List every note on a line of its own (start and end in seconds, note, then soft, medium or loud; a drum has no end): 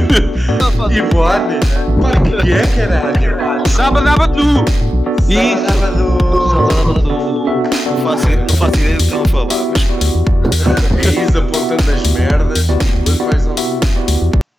0.10 0.27 B1 loud
0.10 0.34 B3 medium
0.10 0.34 D4 medium
0.10 0.34 F#4 medium
0.10 0.34 A4 medium
0.10 0.34 D5 medium
0.10 kick loud
0.35 0.50 B1 medium
0.49 0.56 A2 medium
0.49 0.96 B3 medium
0.49 0.96 D4 medium
0.49 0.96 F#4 medium
0.49 0.96 A4 medium
0.49 0.96 D5 medium
0.60 kick loud
0.60 snare loud
0.74 0.82 A2 medium
0.86 0.95 B1 loud
0.99 1.34 B3 medium
0.99 1.34 D4 medium
0.99 1.34 F#4 medium
0.99 1.34 A4 medium
0.99 1.34 D5 medium
1.11 1.20 F#2 medium
1.11 kick loud
1.37 1.73 B3 medium
1.37 1.73 D4 medium
1.37 1.73 F#4 medium
1.37 1.73 A4 medium
1.37 1.73 E5 medium
1.62 kick loud
1.62 snare loud
1.76 2.10 B3 medium
1.76 2.10 D4 medium
1.76 2.10 F#4 medium
1.76 2.10 A4 medium
1.76 2.10 D5 medium
1.88 1.96 A1 loud
2.01 2.09 B1 medium
2.13 2.30 B1 loud
2.13 2.38 B3 medium
2.13 2.38 D4 medium
2.13 2.38 F#4 medium
2.13 2.38 A4 medium
2.13 2.38 D5 medium
2.13 kick loud
2.39 2.54 B1 medium
2.52 2.60 A2 medium
2.52 3.00 B3 medium
2.52 3.00 D4 medium
2.52 3.00 F#4 medium
2.52 3.00 A4 medium
2.52 3.00 D5 medium
2.63 kick loud
2.63 snare loud
2.78 2.85 A2 medium
2.89 2.98 B1 loud
3.03 3.37 B3 medium
3.03 3.37 D4 medium
3.03 3.37 F#4 medium
3.03 3.37 A4 medium
3.03 3.37 D5 medium
3.15 3.24 F#2 medium
3.15 kick loud
3.40 3.76 B3 medium
3.40 3.76 D4 medium
3.40 3.76 F#4 medium
3.40 3.76 A4 medium
3.40 3.76 E5 medium
3.65 kick loud
3.65 snare loud
3.79 4.14 B3 medium
3.79 4.14 D4 medium
3.79 4.14 F#4 medium
3.79 4.14 A4 medium
3.79 4.14 D5 medium
3.91 4.00 A1 loud
4.05 4.12 B1 medium
4.16 4.34 B1 loud
4.16 4.41 B3 medium
4.16 4.41 D4 medium
4.16 4.41 F#4 medium
4.16 4.41 A4 medium
4.16 4.41 D5 medium
4.16 kick loud
4.42 4.57 B1 medium
4.55 4.63 A2 medium
4.55 5.03 B3 medium
4.55 5.03 D4 medium
4.55 5.03 F#4 medium
4.55 5.03 A4 medium
4.55 5.03 D5 medium
4.67 kick loud
4.67 snare loud
4.81 4.89 A2 medium
4.93 5.02 B1 loud
5.06 5.41 B3 medium
5.06 5.41 D4 medium
5.06 5.41 F#4 medium
5.06 5.41 A4 medium
5.06 5.41 D5 medium
5.18 5.27 F#2 medium
5.18 kick loud
5.44 5.79 B3 medium
5.44 5.79 D4 medium
5.44 5.79 F#4 medium
5.44 5.79 A4 medium
5.44 5.79 E5 medium
5.68 kick loud
5.68 snare loud
5.83 6.17 B3 medium
5.83 6.17 D4 medium
5.83 6.17 F#4 medium
5.83 6.17 A4 medium
5.83 6.17 D5 medium
5.94 6.03 A1 loud
6.08 6.16 B1 medium
6.20 6.37 B1 loud
6.20 6.44 B3 medium
6.20 6.44 D4 medium
6.20 6.44 F#4 medium
6.20 6.44 A4 medium
6.20 6.44 D5 medium
6.20 kick loud
6.45 6.60 B1 medium
6.59 6.67 A2 medium
6.59 7.06 B3 medium
6.59 7.06 D4 medium
6.59 7.06 F#4 medium
6.59 7.06 A4 medium
6.59 7.06 D5 medium
6.70 kick loud
6.70 snare loud
6.84 6.92 A2 medium
6.96 7.05 B1 loud
6.96 kick medium
7.10 7.44 B3 medium
7.10 7.44 D4 medium
7.10 7.44 F#4 medium
7.10 7.44 A4 medium
7.10 7.44 D5 medium
7.47 7.83 B3 medium
7.47 7.83 D4 medium
7.47 7.83 F#4 medium
7.47 7.83 A4 medium
7.47 7.83 E5 medium
7.72 snare loud
7.86 8.20 B3 medium
7.86 8.20 D4 medium
7.86 8.20 F#4 medium
7.86 8.20 A4 medium
7.86 8.20 D5 medium
8.23 8.40 E2 loud
8.23 8.48 B3 medium
8.23 8.48 E4 medium
8.23 8.48 F#4 medium
8.23 8.48 G4 medium
8.23 8.48 D5 medium
8.23 kick loud
8.49 8.64 E2 medium
8.49 open hi-hat loud
8.62 8.70 D2 medium
8.62 9.10 B3 medium
8.62 9.10 E4 medium
8.62 9.10 F#4 medium
8.62 9.10 G4 medium
8.62 9.10 D5 medium
8.73 kick loud
8.73 snare loud
8.88 8.95 D2 medium
8.99 9.08 E2 loud
8.99 open hi-hat medium
9.13 9.47 B3 medium
9.13 9.47 E4 medium
9.13 9.47 F#4 medium
9.13 9.47 G4 medium
9.13 9.47 D5 medium
9.25 9.34 B1 medium
9.25 kick loud
9.50 9.86 B3 medium
9.50 9.86 E4 medium
9.50 9.86 F#4 medium
9.50 9.86 G4 medium
9.50 9.86 E5 medium
9.50 open hi-hat loud
9.75 kick loud
9.75 snare loud
9.89 10.24 B3 medium
9.89 10.24 E4 medium
9.89 10.24 F#4 medium
9.89 10.24 G4 medium
9.89 10.24 D5 medium
10.01 10.10 D2 loud
10.01 open hi-hat medium
10.15 10.22 E2 medium
10.27 10.44 E2 loud
10.27 10.51 B3 medium
10.27 10.51 E4 medium
10.27 10.51 F#4 medium
10.27 10.51 G4 medium
10.27 10.51 D5 medium
10.27 kick loud
10.52 10.67 E2 medium
10.52 open hi-hat loud
10.66 10.73 D2 medium
10.66 11.13 B3 medium
10.66 11.13 E4 medium
10.66 11.13 F#4 medium
10.66 11.13 G4 medium
10.66 11.13 D5 medium
10.77 kick loud
10.77 snare loud
10.91 10.99 D2 medium
11.03 11.12 E2 loud
11.03 open hi-hat medium
11.16 11.51 B3 medium
11.16 11.51 E4 medium
11.16 11.51 F#4 medium
11.16 11.51 G4 medium
11.16 11.51 D5 medium
11.28 11.37 B1 medium
11.28 kick loud
11.54 11.89 B3 medium
11.54 11.89 E4 medium
11.54 11.89 F#4 medium
11.54 11.89 G4 medium
11.54 11.89 E5 medium
11.54 open hi-hat loud
11.79 kick loud
11.79 snare loud
11.93 12.27 B3 medium
11.93 12.27 E4 medium
11.93 12.27 F#4 medium
11.93 12.27 G4 medium
11.93 12.27 D5 medium
12.05 12.13 D2 loud
12.05 open hi-hat medium
12.18 12.26 E2 medium
12.30 12.47 E2 loud
12.30 12.54 B3 medium
12.30 12.55 E4 medium
12.30 12.54 F#4 medium
12.30 12.54 G4 medium
12.30 12.55 D5 medium
12.30 kick loud
12.55 12.71 E2 medium
12.55 open hi-hat loud
12.69 12.77 D2 medium
12.69 13.17 B3 medium
12.69 13.17 E4 medium
12.69 13.17 F#4 medium
12.69 13.17 G4 medium
12.69 13.17 D5 loud
12.80 kick loud
12.80 snare loud
12.94 13.02 D2 medium
13.06 13.15 E2 loud
13.06 open hi-hat medium
13.20 13.54 B3 medium
13.20 13.54 E4 medium
13.20 13.54 F#4 medium
13.20 13.54 G4 medium
13.20 13.54 D5 medium
13.32 13.41 B1 medium
13.32 kick loud
13.57 13.93 B3 medium
13.57 13.93 E4 medium
13.57 13.93 F#4 medium
13.57 13.93 G4 medium
13.57 13.93 E5 medium
13.57 open hi-hat loud
13.82 kick loud
13.82 snare loud
13.96 14.31 B3 medium
13.96 14.31 E4 medium
13.96 14.31 F#4 medium
13.96 14.31 G4 medium
13.96 14.31 D5 medium
14.08 14.17 D2 loud
14.08 open hi-hat medium
14.22 14.29 E2 medium
14.33 14.41 E2 loud
14.33 14.41 B3 medium
14.33 14.41 E4 medium
14.33 14.41 F#4 medium
14.33 14.41 G4 medium
14.33 14.41 D5 medium
14.33 kick loud